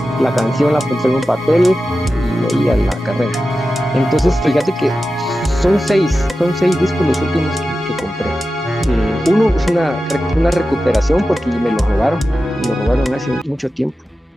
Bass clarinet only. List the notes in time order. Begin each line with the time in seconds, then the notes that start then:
Already playing: C3
1.23 A#2
1.46 A#2
1.88 F2
2.07 A#2
2.72 A#2
3.15 C3
3.34 C3
4.61 A#2
4.84 A#2
5.26 A#2
5.45 D#2
6.10 D#2
6.53 F2
6.72 F2
7.99 D#2
8.22 D#2
8.64 A#2
8.83 D#2
9.49 D#2
9.91 F2
10.10 F2
10.53 D#2
10.75 F#2
11.17 F2
11.37 D#2
11.79 G#2
12.21 C#2
12.87 C#2
13.29 D#2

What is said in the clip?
la canción la apunté en un papel y ahí a la carrera. Entonces, fíjate que son seis, son seis discos los últimos que, compré. Eh, uno es una, una recuperación porque me lo robaron, me lo robaron hace mucho tiempo.